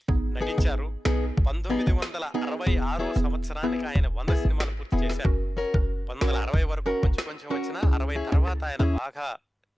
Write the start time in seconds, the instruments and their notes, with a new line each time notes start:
0.08 808-style bass G#1, synth pluck B3 D#4 G#4, kick
0.41 steel-string acoustic guitar B3 D#4 G#4
0.58 808-style bass G#1, synth pluck B3 D#4 G#4, kick
1.05 808-style bass B1, steel-string acoustic guitar B3 D#4 G#4, synth pluck B3 D#4 G#4, finger snap, snare
1.37 808-style bass G#1, kick
1.70 steel-string acoustic guitar B3 D#4 G#4, synth pluck B3 D#4 G#4
1.87 808-style bass G#1, kick
2.02 finger snap, snare
2.34 steel-string acoustic guitar B3 D#4 G#4, synth pluck B3 D#4 G#4
2.66 808-style bass E1, synth pluck B3 E4 G#4, kick
2.99 steel-string acoustic guitar B3 E4 G#4
3.16 808-style bass E1, synth pluck B3 E4 G#4
3.63 808-style bass F#1, steel-string acoustic guitar B3 E4 G#4, synth pluck B3 E4 G#4
3.95 808-style bass E1, kick
4.28 steel-string acoustic guitar B3 E4 G#4, synth pluck B3 E4 G#4, kick
4.45 808-style bass G#1
4.60 finger snap, snare
4.92 808-style bass E1, steel-string acoustic guitar B3 E4 G#4, synth pluck B3 E4 G#4
5.10 snare
5.25 808-style bass F#1, synth pluck C#4 F#4 A#4, kick
5.57 steel-string acoustic guitar C#4 F#4 A#4
5.74 808-style bass F#1, synth pluck C#4 F#4 A#4, kick
6.21 808-style bass A#1, synth pluck C#4 F#4 A#4, steel-string acoustic guitar C#4 F#4 A#4, finger snap, snare
6.54 808-style bass F#1, kick
6.86 synth pluck C#4 F#4 A#4, steel-string acoustic guitar C#4 F#4 A#4
7.03 808-style bass F#1, kick
7.18 finger snap, snare
7.50 steel-string acoustic guitar C#4 F#4 A#4, synth pluck C#4 F#4 A#4
7.83 808-style bass C#2, synth pluck C#4 E4 G#4, kick
8.15 steel-string acoustic guitar C#4 E4 G#4
8.32 808-style bass C#2, synth pluck C#4 E4 G#4, kick
8.47 cross-stick
8.79 808-style bass D#2, steel-string acoustic guitar C#4 E4 G#4, synth pluck C#4 E4 G#4